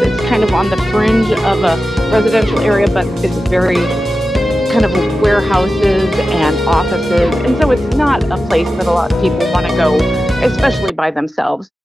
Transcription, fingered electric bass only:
0.04 B1
0.20 B1
0.49 B1
0.78 B1
1.08 B1
1.38 B1
1.68 B1
1.97 A#1
2.42 A#1
2.57 A#1
2.87 A#1
3.16 A#1
3.46 A#1
3.76 A#1
4.05 A#1
4.35 C2
4.80 C2
4.94 C2
5.24 C2
5.54 C2
5.83 C2
6.13 C2
6.43 C#2
7.18 C#2
7.32 C#2
7.62 C#2
7.92 C#2
8.21 C#2
8.51 C#2
8.81 C#2
9.10 B1
9.55 B1
9.70 B1
9.99 B1
10.29 B1
10.59 B1

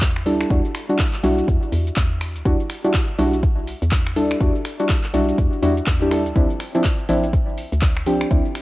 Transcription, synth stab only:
0.26 G3 D4 E4 A4
0.50 G3 D4 E4 F#4
0.89 G3 D4 E4 F#4
1.23 G3 D4 E4 F#4
2.45 G3 D4 E4 F#4
2.84 G3 D4 E4 F#4
3.18 G3 D4 E4 F#4
4.16 G3 D4 E4 A4
4.40 G3 D4 E4 F#4
4.80 G3 D4 E4 F#4
5.14 G3 D4 E4 F#4
5.62 G3 D4 E4 F#4
6.02 G3 D4 E4 G4
6.11 G3 D4 E4 A4
6.36 F3 C4 D4 E4
6.75 F3 C4 D4 E4
7.09 F3 C4 D4 E4
8.06 F3 C4 D4 G4
8.31 F3 C4 D4 E4

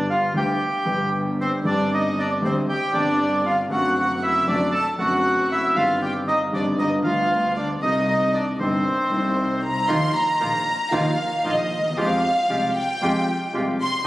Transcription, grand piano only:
Already playing: G1 G2 D3 G3 B3 G4
0.33 D2 D3 G3 B3 G4
0.84 G1 G2 D3 G3 B3 G4
1.63 G1 G2 D3 G3 C4
1.67 G4
2.42 D2 D3 G3 C4 G4
2.92 G1 G2 D3 G3 C4 G4
3.68 F#2 D3 F#3 A3 C4 F#4
4.48 F#2 D3 F#3 A3 C4 F#4
4.96 F#2 D3 F#3 A3 C4
5.01 F#4
5.74 G1 G2 D#3 G3 C4 G4
6.52 G1 G2 D#3 G3 C4 G4
6.77 G1 G2 D3 G3 B3 F4
7.01 D2 D3 G3 B3
7.06 F4
7.81 C2 C3 G3 A#3 D#4
8.59 G1 G2 C3 G3 A#3 D#4
9.09 C2 C3 G3 A#3 D#4
9.89 D#2 D#3 F3 A#3 F4
10.41 A#1 A#2 D#3 F3 A#3 F4
10.91 D#2 D#3 F3 A#3 F4
11.44 A#1 A#2 D#3 F3 A#3 F4
11.79 D2
11.84 D#2
11.91 E2
11.97 F2 F3 G#3 C4 G4
12.49 C2 C3 F3 G#3 C4 G4
13.02 F2 F3 G#3 C4 G4
13.53 C2 C3 F3 G#3 C4 G4

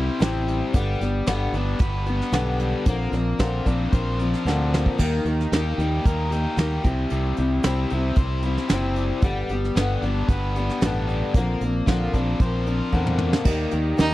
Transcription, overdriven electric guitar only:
Already playing: C4 E4 C5
0.22 C4
0.48 G3
0.75 G3
1.27 B3
1.54 D4
1.80 B4
2.07 B3
2.33 D4
2.60 G3
2.87 A#3
3.40 F4
3.66 D4
3.92 C5
4.19 F4
4.47 D4
4.73 A#3
5.00 D#3
5.53 G4
5.80 G3
6.05 A#4
6.32 G4
6.58 G3
6.84 C3
7.11 C3
7.64 E4
7.91 C4
8.17 C5
8.43 E4
8.70 C4
8.97 G3
9.23 G3
9.75 B3
10.01 D4
10.28 B4
10.54 B3
10.82 D4
11.07 G3
11.35 A#3
11.86 F4
12.13 D4
12.41 C5
12.68 F4
12.94 D4
13.21 A#3
13.46 D#3
14.00 G4

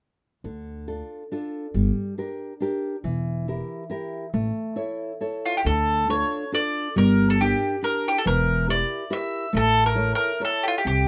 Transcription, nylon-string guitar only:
0.44 D3
0.88 D4 F4 A4
1.32 D4 F4 A4
1.74 G3
2.18 D4 G4 A#4
2.60 D4 G4 A#4
3.04 E3
3.48 E4 G4 A#4
3.90 E4 G4 A#4
4.34 A3
4.76 E4 A4 C#5
5.20 E4 A4 C#5
5.65 D3
6.08 D4 F4 A4
6.52 D4 F4 A4
6.96 G3
7.41 D4 G4 A#4
7.82 D4 G4 A#4
8.25 E3
8.68 E4 G4 A#4
9.10 E4 G4 A#4
9.53 A3
9.95 E4 A4 C#5
10.40 E4 A4 C#5
10.85 C4

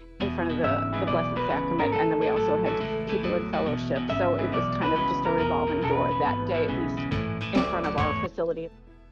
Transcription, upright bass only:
0.20 E1
0.63 G#1
1.07 B1
1.50 C#2
1.78 G#1
1.93 A1
2.36 A1
2.79 C#2
3.23 E2
3.66 E1
4.10 G#1
4.53 B1
4.96 C#2
5.24 C#2
5.38 E1
5.81 E1
6.25 G#1
6.69 B1
7.12 A1
7.54 C#2
7.98 E2

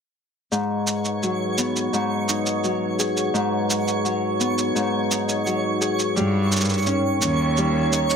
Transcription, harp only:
0.52 G#2
1.23 F#3
1.58 B3
1.93 G#2
2.28 D#4
2.64 F#3
2.99 G#4
3.34 G#2
4.05 F#3
4.40 B3
4.75 G#2
5.11 D#4
5.46 F#3
5.81 G#4
6.16 G3
6.87 C#4
7.22 C#4
7.58 G3
7.93 D#4

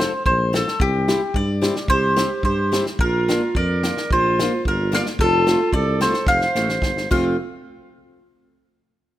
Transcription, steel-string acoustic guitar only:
0.00 C4 F4 A4
0.53 C4 F4 A4
1.08 C4 E4 G4
1.62 C4 E4 G4
2.16 C4 E4 G4
2.72 C4 E4 G4
3.28 A#3 D4 F4
3.84 A#3 D4 F4
4.40 A#3 D4 F4
4.92 A#3 D4 F4
5.47 A3 C4 F4
6.01 A3 C4 F4
6.56 A3 C4 F4
7.11 A3 C4 F4

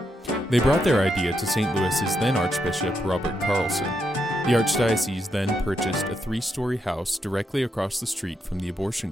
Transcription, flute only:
1.05 F5
1.32 G5
1.46 A5
1.61 G5
1.75 A5
2.04 G5
2.35 F#5
2.52 D5
3.41 F5
3.71 G5
3.85 A5
4.01 G5
4.15 A5
4.45 G5
4.74 F#5
4.89 F#5
5.49 F#5
5.79 F#5
5.93 D5

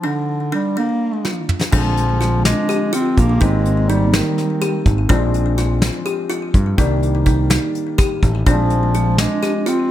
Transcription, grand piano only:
1.73 D3 F3 G#3 C4
3.41 D#3 A#3 C4 G4
5.10 F3 G#3 C4 D4
6.78 D#3 G3 A#3 D4
8.47 F3 G#3 C4 D4

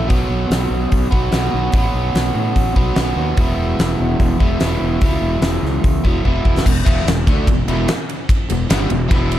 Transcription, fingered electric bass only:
0.10 B1
0.29 B1
0.50 B1
0.70 B1
0.91 B1
1.12 B1
1.33 B1
1.54 B1
1.73 A1
1.94 B1
2.14 B1
2.35 A2
2.56 A1
2.76 B1
2.97 B1
3.16 D#2
3.38 E1
3.57 E1
3.79 E1
4.00 E1
4.20 E1
4.41 E1
4.61 E1
4.82 E1
5.02 C#2
5.21 E1
5.41 E1
5.63 C#2
5.84 C#2
6.04 E1
6.26 E1
6.45 E1
6.66 E1
6.87 E1
7.05 E1
7.27 D2
7.47 E1
7.67 E1
8.50 E1
8.70 G1
8.91 E1
9.11 E1

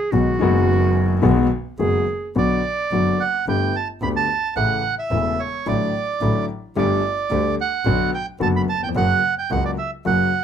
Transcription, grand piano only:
0.12 B1 B2 D#3 G#3 B3 F#4
0.39 F#1 F#2 D#3 G#3 B3 F#4
1.22 B1 B2 D#3 G#3 B3 F#4
1.79 F#1 F#2 D#3 G#3 B3 F#4
2.36 B1 B2 D3 F#3 B3 F#4
2.92 F#1 F#2 D3 F#3 B3 F#4
3.48 G1 G2 D3 A3 B3 G4
4.02 D2 D3 A3 B3 G4
4.56 A1 A2 C#3 E3 A3 E4
5.11 E1 E2 C#3 E3 A3 E4
5.66 A1 A2 D3 F#3 A3 E4
6.21 A1 A2 D3 F#3 A3 E4
6.76 G1 G2 D3 G3 A3 G4
7.31 D2 D3 G3 A3 G4
7.86 B1 B2 D3 F#3 B3 F#4
8.40 F#1 F#2 D3 F#3 B3 F#4
8.75 D#2
8.83 E2
8.89 F2
8.96 F#2 C#3 F#3 A#3 F#4
9.51 C#2 C#3 F#3 A#3 F#4
10.05 F#2 C#3 F#3 A#3 F#4

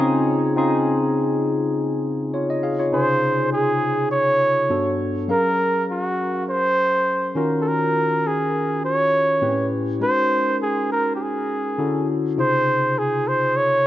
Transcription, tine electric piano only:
Already playing: C#3 C4 D#4 F4 G#4
0.56 C#3 C4 D#4 F4 G#4
2.34 F4 C#5
2.50 D#5
2.63 G#4 F5
2.79 F4 C#5
2.92 C3 C#3 D#4 F4 G#4
4.70 G2 B3 D4 F#4 A4
5.28 F#3 C#4 G#4 A#4 F5
7.35 D#3 C#4 F4 F#4 A#4
9.41 A2 C4 E4 G4 B4
9.48 C#4
10.00 G#3 C#4 D#4 F#4 A#4
11.78 D3 C#4 E4 F#4 A4
12.37 C3 C#3 D#4 F4 G#4

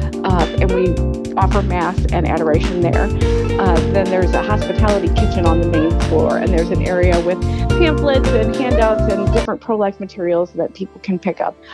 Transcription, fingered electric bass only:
0.30 C2
0.58 C3
0.86 A#1
0.97 C2
1.25 muted fingered electric bass stroke
1.42 C3
1.53 C2
1.98 D2
2.09 D2
2.54 C2
2.82 C3
3.10 F1
3.21 G1
3.77 F1
4.50 G1
4.78 G1
5.17 F1
5.35 F1
5.46 G1
6.02 F1
6.75 G1
7.03 G1
7.42 F1
7.59 A#1
7.70 C2
8.26 A#1
8.99 C2
9.27 C2

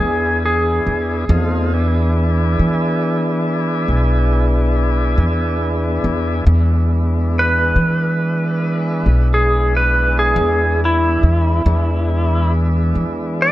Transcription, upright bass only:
0.00 E2
0.87 E2
1.29 E2
2.59 E3
3.88 B1
5.18 E2
6.04 E2
6.47 E2
7.76 E3
9.06 B1
10.36 E2
11.23 E2
11.66 E2
12.95 E3

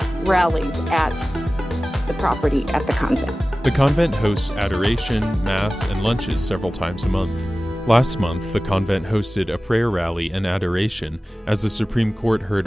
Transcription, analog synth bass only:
0.26 B1
0.74 E2
0.98 E2
1.22 E2
1.71 E2
2.19 B1
2.68 C2
2.92 C2
3.16 C2
3.64 C2
4.13 G1
4.61 D2
4.85 D2
5.10 D2
5.58 A1
6.06 D1
6.30 E2
7.03 E2

